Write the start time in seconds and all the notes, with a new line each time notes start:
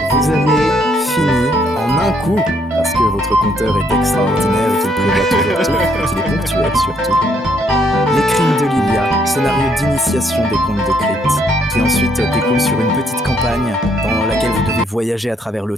0.10 G1 G2 B3 G4 B5, muted conga, low agogo
0.33 D2 D4 B4, high conga
0.46 A4 B5, low agogo
0.57 B1 G3 D5, high conga
0.70 B4
0.81 B3 B5, muted conga
0.94 low agogo
1.06 D3 B4, muted conga
1.18 G2
1.28 E1 D4 D5, muted conga, low agogo
1.41 B4
1.52 E2 G3 D4 A4 B5, high conga, low agogo
1.66 D5
1.76 G#4 B4
1.89 B1 B5
2.00 E1 E3 D4 E5, muted conga, low agogo
2.14 D5
2.23 E1 E4, high conga
2.37 E5, low agogo
2.47 E2 G#3 D5, high conga
2.71 D4 E5, muted conga
2.84 D5, low agogo
2.94 A1 A2 C4 C6, muted conga, low conga
3.08 A1
3.18 E4 C5, muted conga, low agogo
3.32 C6
3.42 A1 A3, high conga, low agogo
3.56 C5
3.66 G1 C4 C6, low conga
3.81 E5
3.89 G1 G2 B3 G4 D5 G5 B5, muted conga, low agogo
4.03 muted clean electric guitar stroke
4.13 D2 D4 B4, high conga
4.27 A4, low agogo
4.37 B1 G3 D5, high conga
4.50 B4
4.60 B3, muted conga
4.74 low agogo
4.84 D3 B4, muted conga
4.97 G2
5.07 E1 D4 D5, muted conga, low agogo
5.21 B4
5.31 E2 G3 D4 B5, high conga, low agogo
5.45 D5
5.54 E4 B4
5.67 F#1 B5
5.79 E1 E3 D4 E5 G#5 D6, muted conga, low agogo
5.93 D5
6.02 E1 E4 D6
6.16 E5, low agogo
6.26 G#1 G#3 D5, high conga
6.51 D4 E5, muted conga
6.64 D5, low agogo
6.74 A1 A2 C4 A5 C6, muted conga, low conga
6.87 A1
6.98 E4 C5, muted conga, low agogo
7.11 C6
7.21 A2 B2 E5, high conga, low agogo
7.34 C5
7.44 A1 A2 C6, low conga
7.58 E5
7.68 G1 G2 B3 G4 D5 G5 B5, muted conga, low agogo
7.82 D5
7.92 D2 D4 B4, high conga
8.06 A4 B5, low agogo
8.16 B1 G3 D5, high conga
8.30 B4
8.40 B3 B5, muted conga
8.55 low agogo
8.64 D3 G4, muted conga
8.77 G2
8.87 E1 D4 D5, muted conga, low agogo
9.01 B4
9.10 E2 G3 D4 B5, high conga, low agogo
9.25 G5
9.35 G#4 B4
9.46 B1 B5
9.57 E1 E3 D4 E5 G#5 D6, muted conga, low agogo
9.72 D5
9.82 E1 E4 E5, high conga
9.96 E5, low agogo
10.07 E2 G#3, high conga
10.30 D4 E5
10.43 D5, low agogo
10.53 A1 A2 C4 A5 C6, muted conga, low conga
10.66 A1
10.77 E4 C5, muted conga, low agogo
10.90 C6
11.00 A2 A3 E5, high conga, low agogo
11.14 C5, high conga
11.24 D2 C4 C6, low conga
11.37 E5, low conga
11.47 G1 G2 D5 G5 B5, muted conga, low agogo
11.61 D5
11.71 G1 B3 B4
11.85 G5, low agogo
11.94 E1 D5, high conga
11.98 G3
12.18 D2 G5
12.23 D4
12.32 D5, low agogo
12.42 D3 B3 B4, muted conga
12.55 D2 G5
12.65 B4, high conga, low agogo
12.80 B4
12.89 C3, muted clean electric guitar stroke, muted conga, high conga, low agogo
13.14 D3 B4
13.25 F#1 G5
13.37 E1 E3 D5 E5 G#5 D6, muted conga, low agogo
13.51 G#4
13.60 D4, muted conga
13.74 low agogo
13.83 G#1 G#3, high conga
13.98 E5
14.08 E2 E4 D5
14.21 low agogo
14.30 A1 A2 A3 E5 A5 C6, muted conga
14.35 C4 E4 A4
14.45 C5
14.54 F#1, muted steel-string acoustic guitar stroke, high conga, low conga, low agogo
14.67 E2 E5
14.79 A3 C5, muted conga, high conga, low agogo